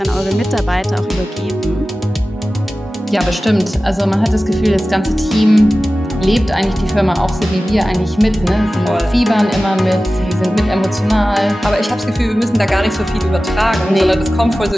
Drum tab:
CC |x---------------|----------------|----------------|----------------|
HH |x-xxx-xxx-xxx-xx|x-xxx-xxx-xxx-xx|x-xxx-xxx-xxx-xx|x-xxx-xxx-xxx-xx|
SD |--------o-------|--------o-------|--------o-------|--------o-------|
T2 |--o-------------|----------------|--------------o-|----------------|
BD |o---------------|o-----------o---|o---------------|o---------------|

CC |----------------|----------------|----------------|
HH |x-xxx-xxx-xxx-xx|x-xxx-xxx-xxx-xx|x-xxx-xxx-xxx-xx|
SD |--------o-------|--------o-------|--------o-------|
T2 |--o-------------|----------------|--------------o-|
BD |o---------------|o-----------o---|o---------------|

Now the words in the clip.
an eure Mitarbeiter auch übergeben. Ja, bestimmt. Also man hat das Gefühl, das ganze Team lebt eigentlich die Firma auch so wie wir eigentlich mit. Ne? Sie Voll. fiebern immer mit, sie sind mit emotional. Aber ich habe das Gefühl, wir müssen da gar nicht so viel übertragen, nee. sondern das kommt voll so